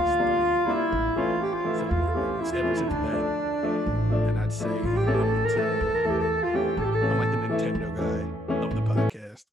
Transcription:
0.00 0.53 D2 medium
0.00 0.67 F4 loud
0.00 0.72 F4 loud
0.19 0.31 G3 medium
0.19 0.32 A#3 medium
0.19 0.32 D4 medium
0.65 0.80 G3 medium
0.65 0.80 A#3 medium
0.65 0.81 D4 medium
0.65 1.16 E4 medium
0.65 1.19 E4 medium
0.92 1.07 A1 medium
1.16 1.29 E3 medium
1.16 1.30 A3 medium
1.16 1.30 C#4 medium
1.16 1.40 F4 medium
1.16 1.43 F4 medium
1.42 1.53 G4 medium
1.42 1.55 G4 medium
1.52 1.76 F4 medium
1.52 1.80 F4 medium
1.64 1.78 E3 medium
1.64 1.78 A3 medium
1.64 1.79 E4 medium
1.76 1.90 E4 medium
1.76 1.92 E4 medium
1.88 2.50 E2 medium
1.88 2.40 F4 medium
1.88 2.10 F4 medium
2.09 2.17 A4 medium
2.15 2.27 E3 medium
2.15 2.27 A3 soft
2.15 2.28 C#4 medium
2.15 2.43 G4 medium
2.38 2.74 E4 medium
2.38 2.51 E4 medium
2.52 2.79 F4 medium
2.63 2.76 E3 medium
2.63 2.76 A3 medium
2.63 2.77 C#4 medium
2.76 2.89 E4 medium
2.88 3.05 D2 medium
2.88 4.35 D4 medium
2.88 4.31 D4 medium
3.12 3.25 F3 medium
3.12 3.25 A3 medium
3.12 3.25 D4 medium
3.63 3.75 F3 medium
3.63 3.75 A3 medium
3.63 3.76 D4 medium
3.86 4.45 A1 medium
4.10 4.23 F3 medium
4.10 4.23 A3 medium
4.10 4.24 D4 medium
4.59 4.72 F3 medium
4.59 4.72 A3 medium
4.59 4.73 D4 medium
4.59 4.84 E4 medium
4.59 4.87 E4 medium
4.83 5.42 A1 medium
4.83 4.97 F4 medium
4.83 4.98 F4 medium
4.96 5.09 G4 medium
5.06 5.20 E3 medium
5.06 5.20 A3 medium
5.06 5.20 C#4 medium
5.06 5.19 A4 medium
5.06 5.16 A4 loud
5.14 5.25 G4 medium
5.21 5.45 A4 medium
5.21 5.46 A4 medium
5.45 5.60 A#4 medium
5.45 5.58 A#4 medium
5.56 5.69 E3 medium
5.56 5.69 A3 medium
5.56 5.70 E4 medium
5.56 6.01 A4 medium
5.56 5.96 A4 loud
5.81 6.39 E2 medium
5.95 6.07 A#4 medium
6.03 6.17 E3 medium
6.03 6.18 A3 medium
6.03 6.18 E4 medium
6.03 6.17 A4 medium
6.03 6.12 A4 medium
6.11 6.23 G4 medium
6.19 6.40 A4 medium
6.19 6.45 A4 medium
6.42 6.54 F4 medium
6.42 6.57 F4 medium
6.54 6.66 E3 medium
6.54 6.66 A3 medium
6.54 6.67 C#4 medium
6.54 6.76 G4 medium
6.54 6.79 G4 medium
6.77 7.35 A1 medium
6.77 6.89 A4 medium
6.77 6.86 A4 medium
6.84 6.96 G4 medium
6.91 7.46 A4 medium
6.95 7.52 A4 loud
7.01 7.14 E3 medium
7.01 7.14 A3 medium
7.01 7.15 C#4 medium
7.50 7.62 E3 medium
7.50 7.63 A3 medium
7.50 7.63 E4 medium
7.75 8.33 E2 medium
7.99 8.11 E3 medium
7.99 8.12 A3 medium
7.99 8.12 C#4 medium
8.48 8.60 E3 medium
8.48 8.60 A3 medium
8.48 8.61 C#4 medium
8.71 9.10 A1 medium
8.95 9.07 E3 medium
8.95 9.08 A3 medium
8.95 9.08 C#4 medium

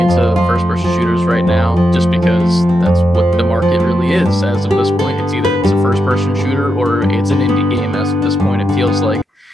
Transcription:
0.00 0.37 F3 medium
0.00 0.55 A3 soft
0.00 0.35 F4 medium
0.08 1.47 F2 medium
0.36 0.84 F3 medium
0.36 1.75 F4 medium
0.56 1.02 A3 soft
0.84 1.76 F3 medium
1.02 1.93 A3 soft
1.31 2.69 C4 soft
1.47 2.84 F2 medium
1.76 2.22 F3 medium
1.94 2.39 A3 medium
2.22 2.84 F3 medium
2.40 2.84 A3 medium
2.69 2.84 C4 medium
2.86 4.22 F2 medium
3.15 3.61 F3 medium
3.33 3.78 A3 medium
3.62 4.23 F3 medium
3.80 4.23 A3 medium
4.08 4.23 C4 soft
4.25 5.63 G2 medium
4.54 4.98 D3 medium
4.71 4.99 G4 medium
4.99 5.91 D3 medium
4.99 5.44 A4 medium
5.18 6.10 B3 soft
5.45 5.62 B4 loud
5.63 7.02 G2 medium
5.63 6.85 G4 medium
5.92 6.38 D3 medium
6.11 7.48 B3 soft
6.39 7.29 D3 medium
6.86 8.22 D4 soft
7.02 8.38 G2 medium
7.31 7.76 D3 medium
7.49 7.92 B3 medium
7.77 8.68 D3 medium
7.93 8.37 B3 medium
8.22 8.37 D4 medium
8.40 9.22 G2 medium
8.69 9.14 D3 medium
8.87 9.22 B3 medium
9.15 9.22 D3 medium

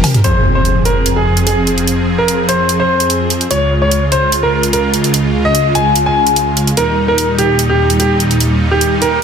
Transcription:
0.00 0.20 F3 medium
0.00 0.20 C4 medium
0.00 0.20 G4 medium
0.00 0.22 A#4 medium
0.00 open hi-hat loud
0.00 mid tom medium
0.00 low woodblock medium
0.14 closed hi-hat medium
0.14 mid tom medium
0.24 3.47 F2 medium
0.24 3.47 F3 medium
0.24 3.47 C4 medium
0.24 3.47 G#4 medium
0.24 0.44 C5 medium
0.24 closed hi-hat medium
0.24 impact medium
0.55 0.76 C5 medium
0.65 closed hi-hat medium
0.85 1.06 A#4 medium
0.85 closed hi-hat soft
1.06 closed hi-hat medium
1.16 1.37 G#4 medium
1.37 closed hi-hat soft
1.47 1.60 G#4 medium
1.47 closed hi-hat medium
1.67 closed hi-hat soft
1.78 closed hi-hat soft
1.87 closed hi-hat medium
2.18 2.39 A#4 medium
2.28 closed hi-hat medium
2.49 2.69 C5 medium
2.49 closed hi-hat soft
2.69 closed hi-hat medium
2.80 3.43 C5 medium
3.00 closed hi-hat soft
3.10 closed hi-hat medium
3.30 closed hi-hat soft
3.41 closed hi-hat soft
3.51 6.74 C#2 medium
3.51 6.74 C#3 medium
3.51 6.74 G#3 medium
3.51 6.74 F4 medium
3.51 3.71 C#5 medium
3.51 closed hi-hat medium
3.82 4.02 C#5 medium
3.91 closed hi-hat medium
4.12 4.32 C5 medium
4.12 closed hi-hat soft
4.32 closed hi-hat medium
4.43 4.63 A#4 medium
4.63 closed hi-hat soft
4.73 4.87 A#4 medium
4.73 closed hi-hat medium
4.94 closed hi-hat medium
5.04 closed hi-hat soft
5.14 closed hi-hat medium
5.45 5.65 D#5 medium
5.55 closed hi-hat medium
5.75 5.95 G#5 medium
5.75 closed hi-hat soft
5.96 closed hi-hat medium
6.06 6.69 G#5 medium
6.27 closed hi-hat soft
6.36 closed hi-hat medium
6.57 closed hi-hat soft
6.67 closed hi-hat soft
6.77 9.24 D#2 medium
6.77 9.24 A#2 medium
6.77 9.24 G3 medium
6.77 9.24 D#4 medium
6.77 6.98 A#4 medium
6.77 closed hi-hat medium
7.08 7.29 A#4 medium
7.18 closed hi-hat medium
7.38 7.59 G4 medium
7.38 closed hi-hat soft
7.59 closed hi-hat medium
7.70 7.90 G4 medium
7.90 closed hi-hat soft
8.00 8.13 G4 medium
8.00 closed hi-hat medium
8.20 closed hi-hat soft
8.31 closed hi-hat soft
8.40 closed hi-hat medium
8.71 8.92 G4 medium
8.81 closed hi-hat medium
9.02 9.22 A#4 medium
9.02 closed hi-hat soft

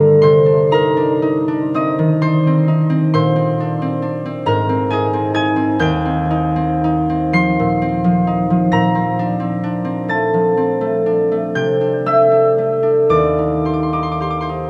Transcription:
0.00 0.24 G2 medium
0.00 0.24 D3 medium
0.00 2.92 G3 soft
0.00 0.24 A3 medium
0.00 0.45 D4 medium
0.00 0.72 A#4 medium
0.00 0.22 C5 medium
0.00 1.29 D5 medium
0.00 0.71 A#5 medium
0.00 1.27 D6 medium
0.22 3.17 C3 medium
0.22 2.21 C5 medium
0.22 2.20 C6 medium
0.46 0.95 D4 medium
0.71 1.21 D#4 medium
0.71 4.46 A#4 medium
0.71 4.45 A#5 medium
0.97 1.47 D4 medium
1.22 2.67 D#4 medium
1.48 2.21 D4 medium
1.74 2.46 C4 medium
1.74 3.17 D#5 medium
1.74 3.16 D#6 medium
1.99 3.16 D#3 medium
2.21 3.59 D4 medium
2.21 3.13 C5 medium
2.21 3.12 C6 medium
2.47 2.89 C4 medium
2.68 3.16 D#4 medium
2.90 3.35 C4 medium
3.14 4.51 A#2 medium
3.14 7.05 C5 medium
3.14 7.04 C6 medium
3.36 3.81 C4 medium
3.60 4.01 D4 medium
3.82 4.24 C4 medium
4.02 4.50 D4 medium
4.25 4.68 C4 medium
4.46 5.85 G#2 medium
4.46 8.38 A#4 medium
4.46 5.21 A#5 medium
4.69 5.12 C4 medium
4.90 5.33 D#4 medium
4.90 5.87 G#4 medium
4.90 5.35 G#5 medium
5.13 5.55 C4 medium
5.34 6.29 D#4 medium
5.34 5.86 G#5 medium
5.34 5.85 G#6 loud
5.56 6.04 C4 medium
5.79 8.75 D#2 medium
5.79 8.76 G5 medium
5.79 8.75 G6 loud
6.05 6.55 C4 medium
6.31 6.83 D#4 medium
6.56 7.08 C4 medium
6.84 8.26 D#4 medium
7.10 7.80 C4 medium
7.33 8.03 F3 medium
7.33 11.24 C6 medium
7.33 11.23 C7 loud
7.59 8.71 A#2 medium
7.82 8.94 C4 medium
8.04 8.49 F3 medium
8.27 8.77 D#4 medium
8.50 10.32 F3 medium
8.72 11.59 A#2 medium
8.72 12.63 A#5 medium
8.72 12.62 A#6 loud
8.95 9.39 C4 medium
9.19 9.62 D4 medium
9.40 9.83 C4 medium
9.64 11.05 D4 medium
9.85 10.56 C4 medium
10.08 10.80 A3 soft
10.08 13.12 A5 medium
10.08 13.12 A6 medium
10.34 11.59 F3 soft
10.57 13.12 C4 medium
10.81 11.30 A3 soft
11.06 11.80 D4 medium
11.32 12.05 A3 soft
11.55 13.12 C3 medium
11.55 14.70 G5 medium
11.55 14.70 G6 medium
11.81 12.30 D4 soft
12.06 12.57 A3 soft
12.06 13.13 E5 medium
12.06 13.13 E6 medium
12.31 12.82 D4 soft
12.58 13.13 A3 soft
12.83 14.70 D4 soft
13.09 14.70 D#2 medium
13.09 14.70 D5 medium
13.09 13.72 D6 medium
13.38 13.92 D#4 soft
13.65 14.19 G4 soft
13.65 13.79 C6 medium
13.73 13.88 D6 medium
13.83 13.98 C6 medium
13.93 14.48 D#4 soft
13.93 14.07 D6 medium
14.03 14.17 C6 medium
14.12 14.26 D6 medium
14.21 14.70 G4 soft
14.21 14.36 C6 medium
14.30 14.45 D6 medium
14.41 14.70 C5 soft
14.41 14.70 C6 medium
14.49 14.70 D#4 soft

